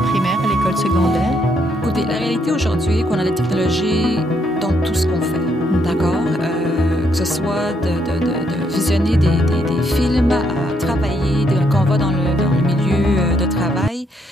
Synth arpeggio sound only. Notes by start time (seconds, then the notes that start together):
0.13 C#3
0.39 C#3
0.52 C#2
0.65 C#3
0.78 C#3
0.91 E2
1.04 B2
1.17 C#2
1.30 C#3
1.43 B2
1.56 E2
1.82 E2
1.95 B3
2.08 D#3
2.21 E3
2.48 E3
2.60 E2
2.73 E3
2.86 E2
3.13 D#3
3.26 E3
3.39 B2
3.52 E3
3.65 E2
3.91 E2
4.04 B3
4.17 D#3
4.30 E3
4.56 E3
4.69 E2
4.82 E3
4.95 E2
5.21 D#3
5.34 E3
5.47 B2
5.60 E3
5.74 E2
6.00 E2
6.13 B3
6.26 D#3
6.39 E3
6.65 E3
6.78 E2
6.91 E3
7.04 E2
7.30 D#3
7.43 E3
7.56 B2
7.69 E3
7.82 E2
8.09 E2
8.21 B3
8.34 D#3
8.48 E3
8.74 E3
8.87 E2
9.00 E3
9.13 E2
9.26 E3
9.39 E2
9.52 G#3
9.65 E3
9.78 B2
9.91 C#2
10.17 C#2
10.30 G#3
10.43 B2
10.56 C#3
10.82 E2
10.95 C#2
11.08 C#3
11.21 C#2
11.47 B2
11.60 C#3
11.73 G#2
11.86 C#3
11.99 C#2
12.26 C#2
12.39 G#3
12.52 B2
12.65 C#3
12.91 E2
13.04 C#2
13.17 C#3
13.30 C#2
13.56 B2
13.69 C#3
13.82 G#2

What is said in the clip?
primaire, à l'école secondaire. Écoutez, la réalité aujourd'hui, qu'on a la technologie dans tout ce qu'on fait. Mhm. D'accord, euh, que ce soit de, de, de, de visionner des, des, des, films, à travailler, quand on va dans le, dans le milieu euh, de travail,